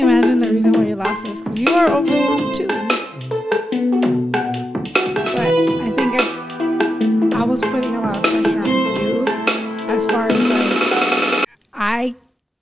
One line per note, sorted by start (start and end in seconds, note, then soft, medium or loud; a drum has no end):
0.00 0.21 E4 medium
0.00 0.43 B5 loud
0.23 0.43 E4 medium
0.23 cross-stick loud
0.23 closed hi-hat medium
0.43 1.67 A3 medium
0.43 closed hi-hat loud
0.64 1.66 E4 medium
0.74 1.14 A2 loud
0.74 closed hi-hat medium
1.05 2.08 C6 loud
1.05 cross-stick loud
1.05 closed hi-hat medium
1.25 closed hi-hat medium
1.46 1.66 A1 loud
1.57 closed hi-hat medium
1.67 1.86 E4 loud
1.67 snare loud
1.77 closed hi-hat loud
1.87 2.07 A1 loud
1.87 2.08 E4 medium
1.87 cross-stick loud
2.08 2.30 C2 loud
2.08 3.31 C4 medium
2.08 2.46 C5 loud
2.08 closed hi-hat loud
2.28 2.38 C3 loud
2.28 3.30 A4 medium
2.38 3.33 C2 loud
2.38 closed hi-hat medium
2.69 3.72 A5 loud
2.69 cross-stick loud
2.69 closed hi-hat medium
2.90 snare loud
2.90 closed hi-hat medium
3.21 closed hi-hat medium
3.31 3.60 D#2 loud
3.31 3.50 A4 loud
3.52 3.72 A4 medium
3.52 cross-stick loud
3.52 closed hi-hat medium
3.72 4.95 B3 loud
3.72 closed hi-hat loud
3.92 4.94 F#4 medium
4.03 4.72 B2 loud
4.03 closed hi-hat medium
4.34 5.37 F#5 loud
4.34 cross-stick loud
4.34 closed hi-hat medium
4.54 closed hi-hat medium
4.75 5.05 B1 loud
4.85 closed hi-hat medium
4.95 5.15 F#4 medium
4.95 snare loud
5.06 5.16 B1 loud
5.06 closed hi-hat loud
5.16 5.36 B1 loud
5.16 5.37 F#4 medium
5.16 5.35 E5 medium
5.16 cross-stick loud
5.26 snare medium
5.36 5.59 E1 loud
5.36 8.62 E3 medium
5.36 6.60 E3 medium
5.36 6.99 B3 medium
5.36 6.99 G4 loud
5.36 5.75 B4 loud
5.36 closed hi-hat loud
5.57 5.67 G1 loud
5.57 6.59 E4 medium
5.67 6.36 E2 loud
5.67 closed hi-hat medium
5.98 7.01 B5 loud
5.98 cross-stick medium
5.98 closed hi-hat medium
6.19 snare loud
6.19 closed hi-hat medium
6.50 closed hi-hat medium
6.60 6.79 E4 medium
6.80 7.01 E4 medium
6.80 cross-stick loud
6.80 closed hi-hat medium
7.01 8.24 A3 medium
7.01 10.26 A3 medium
7.01 8.64 C4 loud
7.01 closed hi-hat loud
7.22 8.23 E4 medium
7.31 7.71 A2 loud
7.31 closed hi-hat medium
7.62 8.65 C6 loud
7.62 cross-stick loud
7.62 closed hi-hat medium
7.83 closed hi-hat medium
8.04 8.23 A1 loud
8.14 closed hi-hat medium
8.24 8.44 E4 loud
8.24 snare loud
8.34 closed hi-hat medium
8.45 8.65 A1 loud
8.45 8.65 E4 medium
8.45 cross-stick loud
8.65 8.87 C2 loud
8.65 10.28 C3 medium
8.65 9.89 C4 medium
8.65 11.45 E4 loud
8.65 9.04 C5 loud
8.65 closed hi-hat loud
8.86 8.96 C3 loud
8.86 9.87 A4 medium
8.96 9.90 C2 loud
8.96 closed hi-hat medium
9.27 10.30 A5 loud
9.27 cross-stick loud
9.27 closed hi-hat medium
9.47 snare loud
9.47 closed hi-hat medium
9.79 closed hi-hat medium
9.89 10.18 D#2 loud
9.89 10.08 A4 medium
10.09 10.30 A4 medium
10.09 cross-stick loud
10.09 closed hi-hat medium
10.30 10.99 B1 loud
10.30 11.45 F#3 medium
10.30 11.45 B3 loud
10.30 11.45 B3 medium
10.30 snare medium
10.30 closed hi-hat loud
10.35 snare medium
10.40 snare medium
10.45 snare medium
10.50 11.45 F#4 medium
10.50 snare medium
10.55 snare medium
10.60 snare medium
10.60 closed hi-hat medium
10.66 snare medium
10.71 snare medium
10.76 snare medium
10.81 snare medium
10.86 snare medium
10.91 11.45 F#5 loud
10.91 snare medium
10.91 closed hi-hat medium
10.96 snare medium
11.02 snare medium
11.07 snare medium
11.12 snare medium
11.12 closed hi-hat medium
11.17 snare medium
11.22 snare medium
11.27 snare medium
11.33 snare medium
11.38 snare medium